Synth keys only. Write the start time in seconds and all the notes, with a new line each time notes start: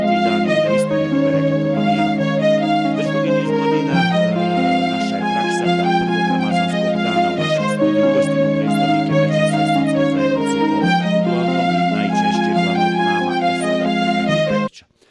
Already playing: F3 G#3 C4 F4
0.04 G#3
0.26 F4
0.47 D#3
0.69 G#3
0.90 D#4
1.12 C#4
1.33 D#3
1.55 G#3
1.77 G#3
1.98 D#4
2.20 D#3
2.42 G#3
2.63 D#4
2.85 C#4
3.06 D#3
3.28 G#3
3.49 G#3
3.71 D#4
3.93 F3
4.14 G#3
4.36 F4
4.57 C4
4.79 F3
5.01 G#3
5.22 G#3
5.44 F4
5.65 F3
5.87 G#3
6.08 F4
6.30 C4
6.52 F3
6.73 G#3
6.95 G#3
7.16 F4
7.38 D#3
7.60 G#3
7.81 D#4
8.03 C#4
8.24 D#3
8.46 G#3
8.68 G#3
8.89 D#4
9.11 D#3
9.32 G#3
9.54 D#4
9.75 C#4
9.97 D#3
10.19 G#3
10.40 G#3
10.62 D#4
10.83 F3
11.05 G#3
11.26 F4
11.48 C4
11.70 F3
11.91 G#3
12.13 G#3
12.34 F4
12.56 F3
12.77 G#3
12.99 F4
13.21 C4
13.42 F3
13.64 G#3
13.86 G#3
14.07 F4
14.29 D#3
14.50 G#3